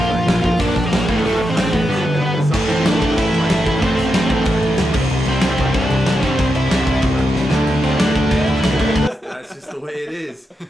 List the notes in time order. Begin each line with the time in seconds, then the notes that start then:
Already playing: A#1 A#3 F4 F5
0.10 A#2 F3
0.27 A#1 A#2 F3, snare, open hi-hat
0.42 A#1 A#2 F3 F4 F5, kick
0.58 A#1 A#2 F3 A#3 D4 D5, kick, open hi-hat
0.75 A#1 A#2 F3, kick
0.86 A#3 A#4
0.92 A#1 A#2 F3, snare, open hi-hat
1.07 A1 A2 E3 A3, kick
1.17 A3 A4
1.23 A1 A2 E3 A3 A4, open hi-hat
1.40 A2 E3
1.49 C4 C5
1.56 A1 A2 E3 C4 C5, snare, open hi-hat
1.72 F#1 A2 E3 B3 B4, kick
1.88 G2 D3 G3
2.05 G2 D3
2.20 G2 D3
2.37 G2 D3
2.53 A1 A2 E3 A3, kick, crash
2.69 A1 C4 C5, crash
2.85 A1 D4 D5, snare, crash
3.00 A1 A2 E3 A3, kick, crash
3.18 A1 E4 E5, kick, crash
3.33 A1, crash
3.50 G1, snare, crash
3.66 kick, crash
3.81 A1 A2 E3 A3 C4 C5, kick, crash
3.98 A1, crash
4.14 A1, snare, crash
4.29 A1 A2 E3 A3, kick, crash
4.45 A1, kick, crash
4.62 A1, crash
4.78 D2, snare, crash
4.93 C2 C3 G3 C4, kick, crash
5.10 C2, crash
5.25 C2 C4, crash
5.29 C5
5.41 C2 C3 G3 C4, snare, crash
5.58 C2, kick, crash
5.74 C2 D4 D5, kick, crash
5.90 C2, crash
6.06 A1, snare, crash
6.22 C3 G3 C4 C5, kick, crash
6.38 C2 C4 C5, kick, crash
6.55 C2 E4 E5, crash
6.70 C2 C3 G3 C4, snare, crash
6.86 C2, kick, crash
7.02 C2, kick, crash
7.18 C2, crash
7.35 A1, snare
7.50 D2 D3 A3 D4, snare
7.66 D2, crash
7.83 D2 C4 C5, crash
7.98 D2 D3 A3 D4 D5, snare, crash
8.15 D2, kick, crash
8.31 D2 E4 E5, kick, crash
8.47 D2, crash
8.63 C2, snare, crash
8.78 D3 A3 D4, kick, crash
8.95 D2 D4 D5, kick, crash